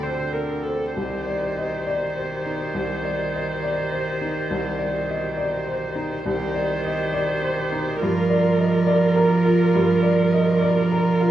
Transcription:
Already playing: upright piano D2 D4 A4 F#5, cello D3, harmonium C4 A4 D5
0.03 upright piano C5, viola C5
0.33 upright piano D4, viola A#4
0.63 viola A4, upright piano C5
0.94 upright piano C2, cello D#3, harmonium D#4 G4 D5, viola C5
1.26 upright piano D5
1.56 upright piano D#5
1.87 upright piano D5
2.17 upright piano C5
2.46 upright piano D#4
2.74 upright piano C2
3.04 upright piano D5
3.33 upright piano D#5
3.63 upright piano D5
3.92 upright piano C5
4.21 upright piano D#4
4.51 upright piano C2
4.79 upright piano D5
5.08 upright piano D#5
5.37 upright piano D5
5.66 upright piano C5
5.95 upright piano D#4
6.25 upright piano C2, cello D#3, harmonium D#4 G4 D5, viola C5
6.54 upright piano D5
6.85 upright piano D#5
7.13 upright piano D5
7.42 upright piano C5
7.72 upright piano D#4
7.98 upright piano G2, cello F3, harmonium F4 A#4, viola A#4
8.30 upright piano D5
8.58 upright piano D#5
8.87 upright piano D5
9.16 upright piano A#4
9.45 upright piano F4
9.75 upright piano G2
10.02 upright piano D5
10.32 upright piano D#5
10.61 upright piano D5
10.92 upright piano A#4
11.21 upright piano F4

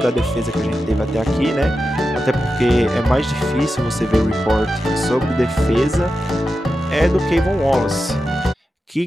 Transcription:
0.01 high timbale, short guiro
0.17 fingered electric bass A1, clean electric guitar C#5, bombo low, high conga, high timbale, long guiro
0.53 fingered electric bass E2, upright piano C#4 E4 A4, bombo rim, high conga, high timbale, short guiro
0.72 high timbale, short guiro
0.90 fingered electric bass C#2, bombo low, high conga, high timbale, long guiro
1.01 clean electric guitar B4
1.08 high timbale
1.26 fingered electric bass E2, upright piano C#4 E4 A4, trumpet D5, bombo low, bombo rim, high conga, low conga, low timbale, short guiro
1.44 trumpet E5, low timbale, short guiro
1.61 fingered electric bass D2, trumpet F#5, bombo low, bombo rim, cowbell, long guiro
1.78 trumpet G5, high conga
1.94 trumpet A5 B5
1.98 upright piano D4 F#4 A4, bombo rim, cowbell, high conga, short guiro
2.15 trumpet F#5, bombo rim, short guiro
2.33 fingered electric bass A1, trumpet F#5, bombo rim, cowbell, high conga, low conga, long guiro
2.69 fingered electric bass F#2, upright piano D4 F#4 A4, bombo low, bombo rim, cowbell, high conga, short guiro
2.87 trumpet D5, bombo rim, short guiro
3.04 fingered electric bass D2, trumpet B4, bombo low, bombo rim, cowbell, low conga, long guiro
3.24 high conga
3.41 upright piano D4 F#4 A4, bombo rim, cowbell, high conga, short guiro
3.58 trumpet C#5, bombo rim, short guiro
3.76 fingered electric bass A1, trumpet D5, bombo rim, cowbell, high conga, low conga, long guiro
3.96 high conga
4.12 fingered electric bass F#2, upright piano D4 F#4 A4, trumpet D5, bombo low, bombo rim, cowbell, high conga, low conga, low timbale, short guiro
4.31 trumpet E5, bombo rim, short guiro
4.49 fingered electric bass A1, trumpet F#5, bombo low, bombo rim, cowbell, long guiro
4.67 trumpet G5, high conga
4.85 upright piano C#4 E4 A4, trumpet A5, bombo rim, cowbell, high conga, short guiro
5.03 trumpet F#5, bombo rim, high conga, short guiro
5.21 fingered electric bass E2, trumpet E5, bombo rim, cowbell, high conga, low conga, long guiro
5.57 fingered electric bass C#2, upright piano C#4 E4 A4, bombo low, bombo rim, cowbell, high conga, low timbale, short guiro
5.75 trumpet C#5, bombo rim, short guiro
5.93 fingered electric bass A1, trumpet A4, bombo low, bombo rim, cowbell, low conga, long guiro
6.12 high conga
6.29 upright piano C#4 E4 A4, bombo rim, cowbell, high conga, short guiro
6.46 trumpet B4, bombo rim, short guiro
6.65 fingered electric bass E2, trumpet C#5, bombo rim, cowbell, high conga, low conga, long guiro
7.00 fingered electric bass C#2, upright piano C#4 E4 A4, bombo low, bombo rim, cowbell, high conga, low conga, short guiro
7.18 trumpet A5, bombo rim, short guiro
7.37 fingered electric bass G1, trumpet G5, bombo low, bombo rim, cowbell, long guiro
7.55 high conga
7.73 upright piano D4 G4 B4, bombo rim, cowbell, high conga, short guiro
7.91 trumpet E5, bombo rim, high conga, short guiro
8.09 fingered electric bass D2, trumpet D5, bombo rim, cowbell, high conga, low conga, long guiro
8.27 trumpet F#5, high conga
8.45 fingered electric bass B1, upright piano D4 G4 B4, bombo low, bombo rim, cowbell, high conga, short guiro

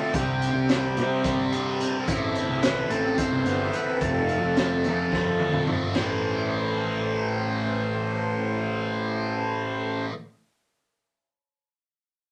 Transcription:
Already playing: distorted electric guitar D3 A3 C4, french horn section D3 A3 C4 F4 A4, transistor combo organ A4
0.14 fingered electric bass C2, distorted electric guitar C3, french horn section G3 G4 C5, transistor combo organ G4, kick, closed hi-hat
0.42 closed hi-hat
0.55 fingered electric bass C2
0.69 distorted electric guitar G3, snare, closed hi-hat
0.97 fingered electric bass C3, distorted electric guitar C4, closed hi-hat
1.24 distorted electric guitar G3, kick, closed hi-hat
1.52 distorted electric guitar D4, closed hi-hat
1.80 distorted electric guitar C4, closed hi-hat
2.07 fingered electric bass A1, distorted electric guitar A2, french horn section C3 A3 E4 A4, transistor combo organ E4, kick, closed hi-hat
2.35 closed hi-hat
2.49 fingered electric bass C2
2.63 distorted electric guitar E3, transistor combo organ B4, snare, closed hi-hat
2.90 fingered electric bass A1, distorted electric guitar C4, transistor combo organ A4, closed hi-hat
3.18 distorted electric guitar E3, transistor combo organ C5, kick, closed hi-hat
3.32 fingered electric bass C2
3.46 fingered electric bass G1, distorted electric guitar B3, closed hi-hat
3.73 distorted electric guitar C4, transistor combo organ B4, closed hi-hat
4.00 fingered electric bass F1, distorted electric guitar F2, french horn section F3 F4 A4, transistor combo organ A4, kick, closed hi-hat
4.29 closed hi-hat
4.43 fingered electric bass F1
4.57 distorted electric guitar F3, snare, closed hi-hat
4.84 fingered electric bass F2, distorted electric guitar A3, closed hi-hat
5.12 distorted electric guitar F3, kick, snare
5.40 distorted electric guitar C4, high tom
5.53 mid tom
5.67 distorted electric guitar A3, mid tom
5.94 fingered electric bass A1, distorted electric guitar A2 E3, french horn section C3 E3 A3 C4 A4, transistor combo organ C5, snare, crash
5.99 distorted electric guitar A3

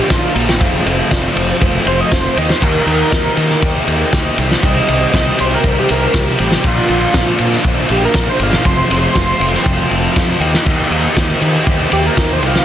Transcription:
0.08 fingered electric bass A#1, overdriven electric guitar A#2 D3 A#3 D4 F4, analog synth lead F4, kick, snare, ride, tambourine
0.34 fingered electric bass A#1, overdriven electric guitar A#2 D3 A#3 D4 F4, synth bell A#5, ride
0.48 synth bell G5, snare
0.59 fingered electric bass F1, overdriven electric guitar F2 C3 F3 A3 C4 F4, synth bell F5, kick, ride
0.85 fingered electric bass F1, overdriven electric guitar F2 C3 F3 A3 C4 F4, synth bell D#5, ride
1.10 fingered electric bass F1, overdriven electric guitar F2 C3 F3 A3 C4 F4, synth bell D5, kick, snare, ride, tambourine
1.35 fingered electric bass F1, overdriven electric guitar F2 C3 F3 A3 C4 F4, synth bell C5, ride
1.60 fingered electric bass F1, overdriven electric guitar F2 C3 F3 A3 C4 F4, kick, ride
1.85 fingered electric bass F1, overdriven electric guitar F2 C3 F3 A3 C4 F4, analog synth lead C5, ride
2.01 analog synth lead D#5
2.10 fingered electric bass F1, overdriven electric guitar F2 C3 F3 A3 C4 F4, analog synth lead C5, kick, snare, ride, tambourine
2.26 analog synth lead C5
2.36 fingered electric bass D#2, overdriven electric guitar D#3 A#3 D#4 G4, analog synth lead D#5, ride
2.50 analog synth lead C5, snare
2.62 fingered electric bass D#2, overdriven electric guitar D#3 A#3 D#4 G4, analog synth lead A#4, kick, crash
2.86 fingered electric bass D#2, overdriven electric guitar D#3 A#3 D#4 G4, ride
3.11 fingered electric bass D#2, overdriven electric guitar D#3 A#3 D#4 G4, synth bell D#5, kick, snare, ride, tambourine
3.36 overdriven electric guitar D#3 A#3 D#4 G4, fingered electric bass D#3, ride
3.50 snare
3.61 fingered electric bass D#2, overdriven electric guitar D#3 A#3 D#4 G4, synth bell G5, kick, ride
3.86 fingered electric bass D#2, overdriven electric guitar D#3 A#3 D#4 G4, ride
4.11 fingered electric bass D2, overdriven electric guitar D#3 A#3 D#4 G4, synth bell D#5, kick, snare, ride, tambourine
4.37 fingered electric bass C2, overdriven electric guitar C3 D#3 G3 C4 G4, ride
4.51 snare
4.62 fingered electric bass C2, overdriven electric guitar C3 D#3 G3 C4 G4, analog synth lead D#5, kick, ride
4.87 fingered electric bass C2, overdriven electric guitar C3 D#3 G3 C4 G4, ride
5.12 fingered electric bass C2, overdriven electric guitar C3 D#3 G3 C4 G4, kick, snare, ride, tambourine
5.37 fingered electric bass C2, overdriven electric guitar C3 D#3 G3 C4 G4, analog synth lead C5, ride
5.54 analog synth lead A#4
5.63 fingered electric bass C2, overdriven electric guitar C3 D#3 G3 C4 G4, kick, ride
5.79 analog synth lead G4
5.88 fingered electric bass C2, overdriven electric guitar C3 D#3 G3 C4 G4, analog synth lead A#4, ride
6.13 fingered electric bass C2, overdriven electric guitar C3 D#3 G3 C4 G4, kick, snare, ride, tambourine
6.37 fingered electric bass A1, overdriven electric guitar C3 D#3 G3 C4 G4, analog synth lead G4, ride
6.52 snare
6.62 fingered electric bass A#1, overdriven electric guitar A#2 D3 A#3 D4 F4, kick, crash
6.67 analog synth lead F4
6.88 fingered electric bass A#1, overdriven electric guitar A#2 D3 A#3 D4 F4, ride
7.13 fingered electric bass A#1, overdriven electric guitar A#2 D3 A#3 D4 F4, kick, snare, ride, tambourine
7.38 overdriven electric guitar A#2 D3 A#3 D4 F4, fingered electric bass A#2, ride
7.53 snare
7.64 fingered electric bass A#1, overdriven electric guitar A#2 D3 A#3 D4 F4, kick, ride
7.88 fingered electric bass A#1, overdriven electric guitar A#2 D3 A#3 D4 F4, analog synth lead G4, ride
8.05 analog synth lead A#4
8.13 fingered electric bass A#1, overdriven electric guitar A#2 D3 A#3 D4 F4, kick, snare, ride, tambourine
8.29 analog synth lead C5
8.38 fingered electric bass G1, overdriven electric guitar A#2 D3 A#3 D4 F4, ride
8.43 analog synth lead F5
8.53 snare
8.64 fingered electric bass F1, overdriven electric guitar F2 C3 F3 A3 C4 F4, analog synth lead C6, kick, ride
8.89 fingered electric bass F1, overdriven electric guitar F2 C3 F3 A3 C4 F4, analog synth lead C6, ride
9.14 fingered electric bass F1, overdriven electric guitar F2 C3 F3 A3 C4 F4, kick, snare, ride, tambourine
9.38 fingered electric bass F1, overdriven electric guitar F2 C3 F3 A3 C4 F4, synth bell F5, ride
9.54 snare
9.63 fingered electric bass F1, overdriven electric guitar F2 C3 F3 A3 C4 F4, synth bell G5, kick, ride
9.89 fingered electric bass F1, overdriven electric guitar F2 C3 F3 A3 C4 F4, synth bell A5, ride
10.14 overdriven electric guitar F2 C3 F3 A3 C4 F4, fingered electric bass F2, synth bell F5, kick, snare, ride, tambourine
10.40 fingered electric bass D#2, overdriven electric guitar D#3 A#3 D#4 G4, synth bell G5, ride
10.54 snare
10.65 fingered electric bass D#2, overdriven electric guitar D#3 A#3 D#4 G4, synth bell D#5, kick, crash
10.90 fingered electric bass D#2, overdriven electric guitar D#3 A#3 D#4 G4, ride
11.16 fingered electric bass D#2, overdriven electric guitar D#3 A#3 D#4 G4, kick, snare, ride, tambourine
11.41 overdriven electric guitar D#3 A#3 D#4 G4, fingered electric bass D#3, ride
11.66 fingered electric bass D#2, overdriven electric guitar D#3 A#3 D#4 G4, kick, ride
11.90 fingered electric bass D#2, overdriven electric guitar D#3 A#3 D#4 G4, analog synth lead G4, ride
12.07 analog synth lead A#4
12.16 fingered electric bass D#2, overdriven electric guitar D#3 A#3 D#4 G4, kick, snare, ride, tambourine
12.33 analog synth lead C5
12.41 fingered electric bass C2, overdriven electric guitar C3 D#3 G3 D#4 G4, analog synth lead F5, ride
12.55 snare

